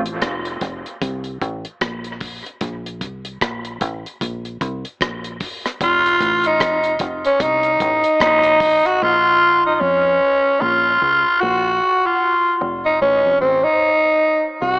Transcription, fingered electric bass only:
0.00 0.20 A1 loud
0.22 0.60 F1 medium
0.61 0.84 F1 medium
1.02 1.39 C2 loud
1.42 1.64 A1 loud
1.81 2.42 A#1 medium
2.62 3.02 A#1 loud
3.02 3.39 C2 loud
3.42 3.79 A#1 medium
3.81 4.04 A1 medium
4.22 4.59 A#1 loud
4.61 4.84 C2 loud
5.01 5.39 A#1 medium
5.81 6.19 F1 loud
6.21 6.59 A1 loud
6.61 6.98 F1 medium
7.00 7.23 F1 medium
7.40 7.78 C2 loud
7.81 8.03 A1 medium
8.21 8.81 A#1 loud
9.02 9.77 A#1 medium
9.81 10.18 F2 medium
10.62 10.99 A#1 loud
11.02 11.23 C#2 medium
11.43 11.79 A#1 medium
12.61 12.98 F1 loud
13.01 13.23 A1 medium
13.25 13.40 F1 medium
13.42 13.63 A1 medium
14.62 14.79 C2 medium

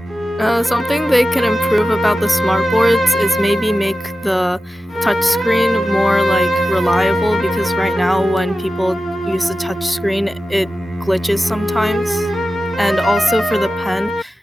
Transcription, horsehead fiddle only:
0.09 0.59 G#4 medium
0.58 0.66 A#4 medium
0.65 0.75 C5 medium
0.74 0.81 A#4 medium
0.80 0.90 C5 medium
0.88 0.98 A#4 medium
0.96 1.09 C5 medium
1.08 1.40 A#4 medium
1.38 1.70 C5 medium
1.70 1.79 C5 medium
1.78 2.19 A#4 medium
2.18 4.37 C5 medium
4.91 5.31 A#4 medium
5.29 5.84 C5 medium
5.85 6.75 C5 medium
6.73 7.30 A#4 medium
7.31 7.41 A#4 medium
7.40 7.50 C5 medium
7.49 7.58 A#4 medium
7.57 7.66 C5 medium
7.65 7.98 A#4 medium
7.96 8.44 G#4 medium
8.42 10.69 F4 medium
11.45 12.35 G#4 medium
12.34 12.75 A#4 medium
12.73 12.90 C5 medium
12.88 13.05 D#5 medium
13.04 13.18 F5 medium
13.17 13.29 D#5 medium
13.27 13.41 F5 medium
13.39 13.52 D#5 medium
13.51 13.66 C5 medium
13.65 14.23 A#4 medium

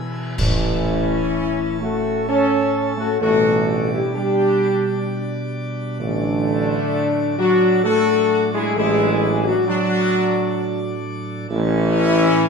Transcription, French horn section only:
0.38 1.77 E4 loud
1.80 2.28 A4 loud
2.29 2.94 C#5 loud
3.00 3.20 A4 loud
3.21 3.88 A4 loud
3.92 4.13 G4 loud
4.14 5.50 G4 loud
6.00 7.34 D4 loud
7.39 7.81 F#4 loud
7.84 8.49 A4 loud
8.55 8.76 G#4 loud
8.79 9.42 G#4 loud
9.46 9.66 F#4 loud
9.67 11.01 F#4 loud
11.51 12.49 E4 loud

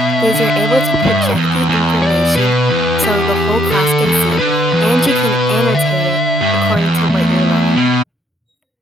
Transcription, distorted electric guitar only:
0.00 0.33 B2 loud
0.34 1.00 D3 loud
1.02 1.34 G2 loud
1.35 1.67 E2 loud
1.69 2.35 E2 loud
2.37 2.69 B2 loud
2.70 3.70 E2 loud
3.72 4.04 D3 loud
4.05 4.38 E2 medium
4.40 4.72 D3 loud
4.73 5.05 E2 loud
5.08 5.73 B2 loud
5.75 6.40 D3 loud
6.41 6.73 G2 loud
6.76 7.08 E2 medium
7.09 7.75 E2 loud
7.76 8.04 B2 loud

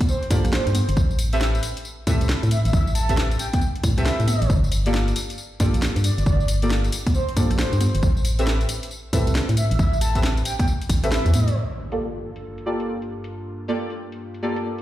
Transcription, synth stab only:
0.31 0.96 A#3 loud
0.31 0.96 F4 medium
0.31 0.96 G4 medium
0.31 0.96 A4 medium
0.31 0.96 D5 loud
1.33 1.39 C4 medium
1.33 1.39 G4 medium
1.33 1.39 A4 medium
1.33 1.39 B4 medium
1.33 1.39 E5 loud
2.07 3.06 C4 loud
2.07 3.06 G4 medium
2.07 3.06 A4 medium
2.07 3.06 B4 medium
2.07 3.06 E5 loud
3.09 3.16 C4 medium
3.09 3.16 G4 medium
3.09 3.16 A4 medium
3.09 3.16 B4 medium
3.09 3.16 E5 loud
3.98 4.49 C4 medium
3.98 4.49 G4 medium
3.98 4.49 A4 medium
3.98 4.49 B4 medium
3.98 4.49 E5 loud
4.86 4.92 A#3 medium
4.86 4.92 F4 medium
4.86 4.92 G4 medium
4.86 4.92 A4 medium
4.86 4.92 D5 loud
5.60 6.59 A#3 loud
5.60 6.59 F4 medium
5.60 6.59 G4 medium
5.60 6.59 A4 medium
5.60 6.59 D5 loud
6.62 6.69 A#3 medium
6.62 6.69 F4 medium
6.62 6.69 G4 medium
6.62 6.69 A4 medium
6.62 6.69 D5 loud
7.37 8.02 A#3 loud
7.37 8.02 F4 medium
7.37 8.02 G4 medium
7.37 8.02 A4 medium
7.37 8.02 D5 loud
8.39 8.45 C4 loud
8.39 8.45 G4 medium
8.39 8.45 A4 medium
8.39 8.45 B4 medium
8.39 8.45 E5 loud
9.13 10.12 C4 loud
9.13 10.12 G4 medium
9.13 10.12 A4 medium
9.13 10.12 B4 medium
9.13 10.12 E5 loud
10.15 10.22 C4 medium
10.15 10.22 G4 medium
10.15 10.22 A4 medium
10.15 10.22 B4 medium
10.15 10.22 E5 loud
11.04 11.55 C4 loud
11.04 11.55 G4 medium
11.04 11.55 A4 medium
11.04 11.55 B4 medium
11.04 11.55 E5 loud
11.92 11.98 A#3 medium
11.92 11.98 F4 medium
11.92 11.98 G4 medium
11.92 11.98 A4 medium
11.92 11.98 D5 loud
12.66 13.65 A#3 medium
12.66 13.65 F4 medium
12.66 13.65 G4 medium
12.66 13.65 A4 medium
12.66 13.65 D5 loud
13.68 13.75 A#3 medium
13.68 13.75 F4 medium
13.68 13.75 G4 medium
13.68 13.75 A4 medium
13.68 13.75 D5 loud
14.43 14.81 A#3 loud
14.43 14.81 F4 medium
14.43 14.81 G4 medium
14.43 14.81 A4 medium
14.43 14.81 D5 loud

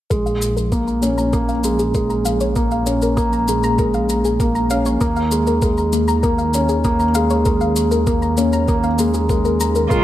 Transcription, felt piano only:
0.11 0.40 G#3 medium
0.72 1.01 A#3 medium
1.03 1.32 C#4 medium
1.33 1.51 A#3 medium
1.64 1.93 G#3 medium
1.95 2.24 G#3 medium
2.56 2.85 A#3 medium
2.86 3.16 C#4 medium
3.17 3.35 A#3 medium
3.48 3.77 G#3 medium
3.79 4.08 G#3 medium
4.40 4.69 A#3 medium
4.70 4.99 C#4 medium
5.01 5.18 A#3 medium
5.31 5.60 G#3 medium
5.62 5.91 G#3 medium
6.24 6.53 A#3 medium
6.55 6.83 C#4 medium
6.85 7.02 A#3 medium
7.15 7.44 G#3 medium
7.46 7.75 G#3 medium
8.07 8.36 A#3 medium
8.38 8.67 C#4 medium
8.68 8.86 A#3 medium
8.99 9.28 G#3 medium
9.29 9.58 G#3 medium
9.90 10.04 G#3 medium

